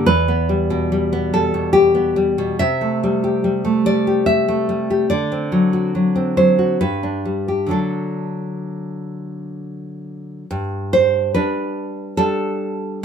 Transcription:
0, 0, Header, 1, 2, 480
1, 0, Start_track
1, 0, Key_signature, 1, "major"
1, 0, Tempo, 829876
1, 39, Time_signature, 3, 2, 24, 8
1, 998, Tempo, 846262
1, 3878, Tempo, 924499
1, 5798, Tempo, 846262
1, 7243, End_track
2, 0, Start_track
2, 0, Title_t, "Nylon-string guitar"
2, 0, Program_c, 0, 24
2, 37, Note_on_c, 0, 71, 92
2, 42, Note_on_c, 0, 40, 60
2, 164, Note_on_c, 0, 59, 52
2, 284, Note_on_c, 0, 55, 56
2, 407, Note_on_c, 0, 47, 51
2, 524, Note_off_c, 0, 55, 0
2, 531, Note_on_c, 0, 55, 55
2, 644, Note_off_c, 0, 59, 0
2, 651, Note_on_c, 0, 59, 60
2, 737, Note_off_c, 0, 71, 0
2, 766, Note_off_c, 0, 55, 0
2, 772, Note_on_c, 0, 55, 51
2, 773, Note_on_c, 0, 69, 77
2, 884, Note_off_c, 0, 47, 0
2, 891, Note_on_c, 0, 47, 49
2, 993, Note_off_c, 0, 69, 0
2, 999, Note_on_c, 0, 67, 85
2, 1117, Note_off_c, 0, 59, 0
2, 1123, Note_on_c, 0, 59, 51
2, 1239, Note_off_c, 0, 55, 0
2, 1245, Note_on_c, 0, 55, 57
2, 1364, Note_off_c, 0, 47, 0
2, 1370, Note_on_c, 0, 47, 53
2, 1469, Note_off_c, 0, 40, 0
2, 1471, Note_off_c, 0, 67, 0
2, 1490, Note_on_c, 0, 76, 93
2, 1492, Note_off_c, 0, 47, 0
2, 1492, Note_off_c, 0, 55, 0
2, 1493, Note_off_c, 0, 59, 0
2, 1496, Note_on_c, 0, 48, 63
2, 1614, Note_on_c, 0, 57, 47
2, 1740, Note_on_c, 0, 55, 54
2, 1856, Note_on_c, 0, 67, 52
2, 1964, Note_off_c, 0, 55, 0
2, 1971, Note_on_c, 0, 55, 48
2, 2080, Note_off_c, 0, 57, 0
2, 2087, Note_on_c, 0, 57, 51
2, 2179, Note_off_c, 0, 76, 0
2, 2204, Note_off_c, 0, 55, 0
2, 2209, Note_on_c, 0, 74, 90
2, 2211, Note_on_c, 0, 55, 44
2, 2322, Note_off_c, 0, 67, 0
2, 2329, Note_on_c, 0, 67, 54
2, 2433, Note_off_c, 0, 74, 0
2, 2436, Note_on_c, 0, 76, 83
2, 2556, Note_off_c, 0, 57, 0
2, 2562, Note_on_c, 0, 57, 52
2, 2672, Note_off_c, 0, 55, 0
2, 2679, Note_on_c, 0, 55, 50
2, 2794, Note_off_c, 0, 67, 0
2, 2801, Note_on_c, 0, 67, 55
2, 2894, Note_off_c, 0, 76, 0
2, 2895, Note_off_c, 0, 48, 0
2, 2910, Note_on_c, 0, 74, 80
2, 2913, Note_off_c, 0, 57, 0
2, 2915, Note_off_c, 0, 55, 0
2, 2915, Note_on_c, 0, 50, 57
2, 2917, Note_off_c, 0, 67, 0
2, 3035, Note_on_c, 0, 60, 49
2, 3150, Note_on_c, 0, 54, 51
2, 3270, Note_on_c, 0, 66, 43
2, 3387, Note_off_c, 0, 54, 0
2, 3393, Note_on_c, 0, 54, 46
2, 3504, Note_off_c, 0, 60, 0
2, 3511, Note_on_c, 0, 60, 45
2, 3609, Note_off_c, 0, 74, 0
2, 3626, Note_off_c, 0, 54, 0
2, 3632, Note_on_c, 0, 54, 43
2, 3633, Note_on_c, 0, 72, 72
2, 3748, Note_off_c, 0, 66, 0
2, 3755, Note_on_c, 0, 66, 38
2, 3856, Note_off_c, 0, 50, 0
2, 3868, Note_off_c, 0, 72, 0
2, 3878, Note_off_c, 0, 54, 0
2, 3878, Note_off_c, 0, 60, 0
2, 3878, Note_off_c, 0, 66, 0
2, 3880, Note_on_c, 0, 43, 61
2, 3880, Note_on_c, 0, 71, 78
2, 3997, Note_on_c, 0, 62, 40
2, 4112, Note_on_c, 0, 55, 38
2, 4229, Note_off_c, 0, 71, 0
2, 4231, Note_on_c, 0, 67, 43
2, 4325, Note_on_c, 0, 50, 42
2, 4336, Note_on_c, 0, 54, 35
2, 4337, Note_off_c, 0, 43, 0
2, 4338, Note_off_c, 0, 62, 0
2, 4344, Note_on_c, 0, 62, 33
2, 4347, Note_off_c, 0, 67, 0
2, 4349, Note_on_c, 0, 69, 56
2, 4351, Note_off_c, 0, 55, 0
2, 5543, Note_off_c, 0, 69, 0
2, 5764, Note_off_c, 0, 50, 0
2, 5770, Note_off_c, 0, 54, 0
2, 5774, Note_off_c, 0, 62, 0
2, 5801, Note_on_c, 0, 43, 66
2, 6042, Note_on_c, 0, 72, 86
2, 6267, Note_off_c, 0, 43, 0
2, 6271, Note_off_c, 0, 72, 0
2, 6277, Note_on_c, 0, 71, 72
2, 6280, Note_on_c, 0, 55, 43
2, 6283, Note_on_c, 0, 62, 49
2, 6729, Note_off_c, 0, 71, 0
2, 6742, Note_off_c, 0, 55, 0
2, 6746, Note_off_c, 0, 62, 0
2, 6747, Note_on_c, 0, 69, 87
2, 6749, Note_on_c, 0, 55, 52
2, 6753, Note_on_c, 0, 62, 55
2, 7214, Note_off_c, 0, 55, 0
2, 7216, Note_off_c, 0, 62, 0
2, 7216, Note_off_c, 0, 69, 0
2, 7243, End_track
0, 0, End_of_file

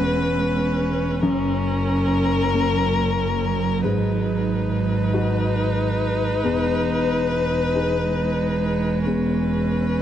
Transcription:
0, 0, Header, 1, 6, 480
1, 0, Start_track
1, 0, Key_signature, 5, "minor"
1, 0, Tempo, 869565
1, 680, Time_signature, 6, 3, 24, 8
1, 3552, Tempo, 878477
1, 5509, End_track
2, 0, Start_track
2, 0, Title_t, "Violin"
2, 0, Program_c, 0, 40
2, 0, Note_on_c, 0, 71, 78
2, 657, Note_off_c, 0, 71, 0
2, 685, Note_on_c, 0, 70, 78
2, 2099, Note_off_c, 0, 70, 0
2, 2122, Note_on_c, 0, 71, 73
2, 4964, Note_off_c, 0, 71, 0
2, 4990, Note_on_c, 0, 71, 55
2, 5509, Note_off_c, 0, 71, 0
2, 5509, End_track
3, 0, Start_track
3, 0, Title_t, "Viola"
3, 0, Program_c, 1, 41
3, 0, Note_on_c, 1, 61, 85
3, 2097, Note_off_c, 1, 61, 0
3, 2120, Note_on_c, 1, 63, 80
3, 4963, Note_off_c, 1, 63, 0
3, 4981, Note_on_c, 1, 61, 56
3, 5509, Note_off_c, 1, 61, 0
3, 5509, End_track
4, 0, Start_track
4, 0, Title_t, "Felt piano"
4, 0, Program_c, 2, 0
4, 0, Control_c, 2, 64, 127
4, 0, Note_on_c, 2, 40, 71
4, 0, Note_on_c, 2, 59, 50
4, 0, Note_on_c, 2, 61, 54
4, 657, Note_off_c, 2, 40, 0
4, 658, Note_off_c, 2, 59, 0
4, 659, Note_off_c, 2, 61, 0
4, 677, Note_on_c, 2, 42, 74
4, 690, Control_c, 2, 64, 0
4, 763, Control_c, 2, 64, 127
4, 1401, Note_on_c, 2, 58, 44
4, 1402, Note_on_c, 2, 61, 49
4, 2094, Note_off_c, 2, 42, 0
4, 2096, Note_off_c, 2, 58, 0
4, 2097, Note_off_c, 2, 61, 0
4, 2118, Note_on_c, 2, 44, 61
4, 2128, Control_c, 2, 64, 0
4, 2210, Control_c, 2, 64, 127
4, 2834, Note_on_c, 2, 63, 51
4, 2837, Note_on_c, 2, 66, 51
4, 3529, Note_off_c, 2, 44, 0
4, 3530, Note_off_c, 2, 63, 0
4, 3531, Note_off_c, 2, 66, 0
4, 3554, Note_on_c, 2, 40, 66
4, 3561, Control_c, 2, 64, 0
4, 3644, Control_c, 2, 64, 127
4, 4269, Note_on_c, 2, 63, 39
4, 4272, Note_on_c, 2, 68, 44
4, 4962, Note_off_c, 2, 63, 0
4, 4963, Note_off_c, 2, 40, 0
4, 4964, Note_off_c, 2, 68, 0
4, 4986, Note_on_c, 2, 40, 50
4, 4995, Control_c, 2, 64, 0
4, 5071, Control_c, 2, 64, 127
4, 5509, Note_off_c, 2, 40, 0
4, 5509, End_track
5, 0, Start_track
5, 0, Title_t, "Cello"
5, 0, Program_c, 3, 42
5, 0, Note_on_c, 3, 56, 72
5, 655, Note_off_c, 3, 56, 0
5, 679, Note_on_c, 3, 54, 82
5, 3529, Note_off_c, 3, 54, 0
5, 3552, Note_on_c, 3, 56, 70
5, 5509, Note_off_c, 3, 56, 0
5, 5509, End_track
6, 0, Start_track
6, 0, Title_t, "Double bass"
6, 0, Program_c, 4, 43
6, 0, Note_on_c, 4, 28, 77
6, 682, Note_on_c, 4, 30, 78
6, 691, Note_off_c, 4, 28, 0
6, 2117, Note_on_c, 4, 32, 76
6, 2125, Note_off_c, 4, 30, 0
6, 3550, Note_on_c, 4, 28, 69
6, 3558, Note_off_c, 4, 32, 0
6, 5509, Note_off_c, 4, 28, 0
6, 5509, End_track
0, 0, End_of_file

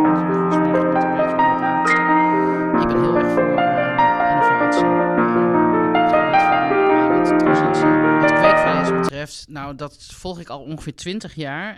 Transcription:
0, 0, Header, 1, 2, 480
1, 0, Start_track
1, 0, Tempo, 898204
1, 21, Time_signature, 6, 3, 24, 8
1, 1461, Tempo, 834492
1, 1941, Tempo, 817439
1, 2421, Tempo, 769231
1, 4821, Tempo, 840336
1, 5309, End_track
2, 0, Start_track
2, 0, Title_t, "Grand piano"
2, 0, Program_c, 0, 0
2, 0, Control_c, 0, 64, 127
2, 24, Note_on_c, 0, 41, 58
2, 33, Control_c, 0, 64, 0
2, 150, Control_c, 0, 64, 127
2, 150, Note_on_c, 0, 48, 43
2, 275, Note_on_c, 0, 63, 47
2, 341, Note_off_c, 0, 48, 0
2, 394, Note_on_c, 0, 72, 46
2, 464, Note_off_c, 0, 63, 0
2, 510, Note_on_c, 0, 79, 50
2, 583, Note_off_c, 0, 72, 0
2, 635, Note_on_c, 0, 75, 48
2, 701, Note_off_c, 0, 79, 0
2, 742, Note_on_c, 0, 82, 68
2, 822, Note_off_c, 0, 75, 0
2, 867, Note_on_c, 0, 79, 44
2, 936, Note_off_c, 0, 82, 0
2, 986, Note_on_c, 0, 70, 46
2, 986, Note_on_c, 0, 87, 40
2, 1003, Note_on_c, 0, 94, 37
2, 1015, Note_on_c, 0, 96, 35
2, 1060, Note_off_c, 0, 79, 0
2, 1115, Note_on_c, 0, 63, 40
2, 1180, Note_off_c, 0, 70, 0
2, 1241, Note_on_c, 0, 48, 44
2, 1304, Note_off_c, 0, 63, 0
2, 1349, Note_on_c, 0, 63, 44
2, 1423, Note_off_c, 0, 48, 0
2, 1440, Note_off_c, 0, 87, 0
2, 1442, Note_off_c, 0, 41, 0
2, 1449, Note_off_c, 0, 94, 0
2, 1455, Note_off_c, 0, 96, 0
2, 1461, Note_on_c, 0, 46, 57
2, 1463, Note_off_c, 0, 63, 0
2, 1473, Control_c, 0, 64, 0
2, 1554, Control_c, 0, 64, 127
2, 1582, Note_on_c, 0, 53, 41
2, 1703, Note_on_c, 0, 62, 47
2, 1775, Note_off_c, 0, 53, 0
2, 1828, Note_on_c, 0, 72, 46
2, 1894, Note_off_c, 0, 62, 0
2, 1947, Note_on_c, 0, 77, 54
2, 2017, Note_off_c, 0, 72, 0
2, 2061, Note_on_c, 0, 74, 50
2, 2138, Note_off_c, 0, 77, 0
2, 2185, Note_on_c, 0, 82, 74
2, 2255, Note_off_c, 0, 74, 0
2, 2311, Note_on_c, 0, 77, 49
2, 2376, Note_off_c, 0, 82, 0
2, 2433, Note_on_c, 0, 70, 52
2, 2501, Note_off_c, 0, 77, 0
2, 2556, Note_on_c, 0, 62, 50
2, 2625, Note_off_c, 0, 70, 0
2, 2661, Note_on_c, 0, 53, 49
2, 2745, Note_off_c, 0, 62, 0
2, 2799, Note_on_c, 0, 62, 49
2, 2856, Note_off_c, 0, 53, 0
2, 2881, Note_off_c, 0, 46, 0
2, 2912, Note_off_c, 0, 62, 0
2, 2913, Note_on_c, 0, 46, 62
2, 2918, Control_c, 0, 64, 0
2, 3016, Control_c, 0, 64, 127
2, 3026, Note_on_c, 0, 53, 45
2, 3140, Note_on_c, 0, 63, 51
2, 3215, Note_off_c, 0, 53, 0
2, 3260, Note_on_c, 0, 69, 52
2, 3334, Note_off_c, 0, 63, 0
2, 3395, Note_on_c, 0, 77, 61
2, 3457, Note_off_c, 0, 69, 0
2, 3511, Note_on_c, 0, 75, 57
2, 3589, Note_off_c, 0, 77, 0
2, 3637, Note_on_c, 0, 79, 77
2, 3709, Note_off_c, 0, 75, 0
2, 3753, Note_on_c, 0, 77, 57
2, 3830, Note_off_c, 0, 79, 0
2, 3867, Note_on_c, 0, 67, 57
2, 3945, Note_off_c, 0, 77, 0
2, 3986, Note_on_c, 0, 63, 53
2, 4060, Note_off_c, 0, 67, 0
2, 4114, Note_on_c, 0, 53, 52
2, 4178, Note_off_c, 0, 63, 0
2, 4232, Note_on_c, 0, 63, 51
2, 4300, Note_off_c, 0, 53, 0
2, 4323, Note_off_c, 0, 46, 0
2, 4340, Note_on_c, 0, 39, 68
2, 4347, Note_off_c, 0, 63, 0
2, 4357, Control_c, 0, 64, 0
2, 4441, Control_c, 0, 64, 127
2, 4452, Note_on_c, 0, 46, 46
2, 4564, Note_on_c, 0, 63, 57
2, 4645, Note_off_c, 0, 46, 0
2, 4697, Note_on_c, 0, 70, 55
2, 4764, Note_off_c, 0, 63, 0
2, 4821, Note_on_c, 0, 74, 60
2, 4889, Note_off_c, 0, 70, 0
2, 4939, Note_on_c, 0, 75, 73
2, 5008, Note_off_c, 0, 74, 0
2, 5033, Note_off_c, 0, 39, 0
2, 5057, Note_off_c, 0, 75, 0
2, 5065, Note_on_c, 0, 41, 63
2, 5066, Control_c, 0, 64, 0
2, 5182, Note_on_c, 0, 48, 49
2, 5184, Control_c, 0, 64, 127
2, 5309, Note_off_c, 0, 41, 0
2, 5309, Note_off_c, 0, 48, 0
2, 5309, End_track
0, 0, End_of_file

